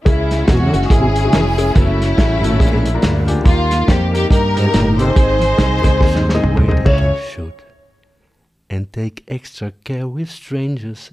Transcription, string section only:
0.05 0.86 G#3 medium
0.05 0.48 C#4 medium
0.05 0.45 E4 medium
0.48 0.89 C#4 medium
0.48 0.91 F#4 medium
0.89 1.71 C#4 medium
0.89 1.71 E4 medium
0.89 1.75 G#4 medium
1.75 3.25 A3 medium
1.75 3.25 C#4 medium
1.75 3.29 E4 medium
3.46 4.27 A#3 medium
3.46 3.86 F4 medium
3.88 4.13 G4 medium
4.14 4.30 G4 medium
4.31 4.98 D#4 medium
4.31 5.12 G4 medium
4.31 4.96 A#4 medium
4.99 6.65 D#4 medium
4.99 6.65 G#4 medium
4.99 6.66 C5 medium
6.87 7.10 C#5 medium

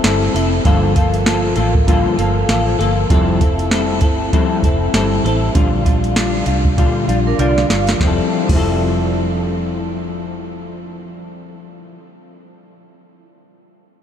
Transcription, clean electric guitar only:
0.04 0.34 G3 medium
0.04 0.35 C4 medium
0.04 0.34 E4 medium
0.04 0.33 A4 medium
0.34 0.65 C4 soft
0.34 0.65 E4 medium
0.34 0.65 A4 medium
0.64 0.95 G2 medium
0.64 0.96 D3 medium
0.64 0.96 F3 medium
0.64 0.95 A#3 medium
0.64 0.94 F4 medium
0.64 0.94 A4 medium
0.95 1.24 F3 soft
0.95 1.25 A#3 medium
0.95 1.26 F4 medium
0.95 1.26 A4 medium
1.25 1.57 F3 medium
1.25 1.57 A#3 medium
1.25 1.56 F4 medium
1.25 1.55 A4 medium
1.56 1.87 F3 soft
1.56 1.87 A#3 medium
1.56 1.87 F4 medium
1.56 1.87 A4 medium
1.87 2.18 G2 medium
1.87 2.18 D3 medium
1.87 2.18 F3 medium
1.87 2.18 A#3 medium
1.87 2.17 F4 medium
1.87 2.16 A4 medium
2.18 2.47 F3 soft
2.18 2.48 A#3 medium
2.18 2.49 F4 medium
2.18 2.48 A4 medium
2.48 2.79 F3 medium
2.48 2.79 A#3 medium
2.48 2.78 F4 medium
2.48 2.78 A4 medium
2.79 3.09 F3 soft
2.79 3.10 A#3 soft
2.79 3.10 F4 soft
2.79 3.10 A4 medium
3.10 3.41 F3 medium
3.10 3.41 G3 medium
3.10 3.41 C4 medium
3.10 3.40 E4 medium
3.10 3.39 A4 medium
3.40 3.70 C4 soft
3.40 3.71 E4 medium
3.40 3.71 A4 medium
3.71 4.02 G3 medium
3.71 4.02 C4 medium
3.71 4.01 E4 medium
3.71 4.01 A4 medium
4.02 4.32 C4 soft
4.02 4.32 E4 soft
4.02 4.32 A4 medium
4.33 4.63 F3 medium
4.33 4.63 G3 medium
4.33 4.63 C4 medium
4.33 4.63 E4 medium
4.33 4.62 A4 medium
4.63 4.93 C4 soft
4.63 4.94 E4 medium
4.63 4.94 A4 medium
4.94 5.24 G3 medium
4.94 5.25 C4 medium
4.94 5.24 E4 medium
4.94 5.23 A4 medium
5.24 5.55 C4 soft
5.24 5.55 E4 medium
5.24 5.55 A4 medium
5.54 5.85 A#2 medium
5.54 5.85 D3 medium
5.54 5.86 G3 medium
5.54 5.85 D4 medium
5.54 5.84 F4 medium
5.85 6.15 G3 soft
5.85 6.16 D4 soft
5.85 6.16 F4 medium
6.16 6.47 D3 medium
6.16 6.47 G3 medium
6.16 6.46 D4 medium
6.16 6.45 F4 medium
6.46 6.77 G3 soft
6.46 6.77 D4 medium
6.46 6.77 F4 medium
6.77 7.08 A#2 medium
6.77 7.08 D3 medium
6.77 7.08 G3 medium
6.77 7.08 D4 medium
6.77 7.06 F4 medium
7.07 7.38 G3 soft
7.07 7.39 D4 soft
7.07 7.38 F4 soft
7.38 7.69 D3 medium
7.38 7.69 G3 medium
7.38 7.69 D4 medium
7.38 7.68 F4 medium
7.69 7.99 G3 soft
7.69 8.00 D4 soft
7.69 8.00 F4 medium
7.98 8.46 F3 medium
7.98 8.49 G3 medium
8.03 8.52 C4 medium
8.03 8.50 E4 medium
8.07 8.52 A4 medium
8.47 11.97 F3 medium
8.47 11.99 G3 medium
8.52 12.02 C4 medium
8.52 12.04 E4 medium
8.56 12.06 A4 medium

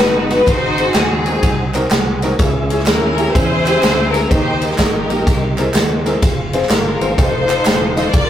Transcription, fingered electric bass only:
0.00 0.40 G1 medium
0.47 0.88 G#1 loud
0.95 1.36 D#2 medium
1.43 1.84 C2 loud
1.92 2.32 C2 medium
2.39 2.88 C#2 loud
2.88 3.28 D#2 medium
3.35 3.76 E2 medium
3.83 4.24 D2 loud
4.31 4.71 D#2 loud
4.79 5.05 G#1 medium
5.09 5.27 A#1 loud
5.27 5.67 C2 loud
5.74 6.15 D#2 medium
6.23 6.63 F1 loud
6.70 6.96 G1 medium
7.01 7.15 G#1 loud
7.18 7.59 F1 medium
7.65 8.06 E1 medium
8.14 8.30 F1 loud

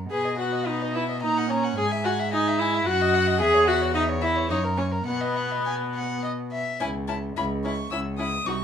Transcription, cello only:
0.11 1.24 B2 medium
1.23 1.77 A#2 medium
1.77 2.84 G#2 medium
2.86 3.42 F#2 medium
3.40 4.51 E2 medium
4.50 5.07 F#2 medium
5.07 6.57 B2 medium
6.81 7.30 C#2 medium
7.37 7.86 C#2 medium
7.92 8.40 C#2 medium
8.46 8.63 C2 medium

